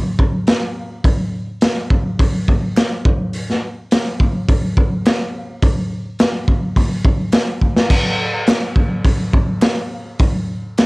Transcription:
0.19 kick medium
0.47 snare loud
0.47 clap medium
0.47 open hi-hat soft
1.04 kick medium
1.04 open hi-hat soft
1.61 snare loud
1.61 clap medium
1.61 open hi-hat soft
1.90 kick medium
2.19 kick medium
2.19 open hi-hat soft
2.48 kick medium
2.76 snare loud
2.76 clap medium
2.76 open hi-hat soft
3.05 kick loud
3.33 open hi-hat soft
3.50 snare soft
3.91 snare loud
3.91 clap medium
3.91 open hi-hat soft
4.20 kick medium
4.49 kick medium
4.49 open hi-hat soft
4.77 kick medium
5.06 snare loud
5.06 clap medium
5.06 open hi-hat soft
5.62 kick medium
5.62 open hi-hat soft
6.19 snare loud
6.19 clap medium
6.19 open hi-hat soft
6.48 kick medium
6.76 kick medium
6.76 open hi-hat soft
7.05 kick medium
7.32 snare loud
7.32 clap medium
7.32 open hi-hat medium
7.62 kick medium
7.77 snare medium
7.90 kick medium
7.90 open hi-hat soft
7.90 crash medium
8.47 snare loud
8.47 clap medium
8.47 open hi-hat medium
8.76 kick medium
9.05 kick medium
9.05 open hi-hat soft
9.33 kick medium
9.61 snare loud
9.61 clap medium
9.61 open hi-hat medium
10.19 kick loud
10.19 open hi-hat soft
10.78 snare medium
10.78 clap medium
10.78 open hi-hat soft

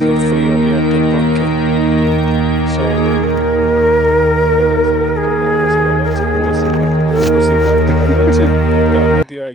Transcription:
0.00 3.20 D#2 medium
0.00 3.20 D#3 medium
0.00 3.21 A#3 medium
0.00 3.22 D#4 medium
0.00 3.21 A#4 medium
0.00 3.20 D#5 medium
2.76 3.25 G#4 medium
3.21 9.23 D#2 medium
3.21 9.23 D#3 medium
3.21 9.23 A#3 medium
3.21 9.23 A#4 medium
3.21 5.18 A#4 loud
5.16 6.03 G#4 medium
6.04 6.15 A#4 medium
6.14 6.82 G#4 medium
7.10 7.21 A4 loud
7.21 8.00 A#4 loud
8.03 9.23 A#4 medium

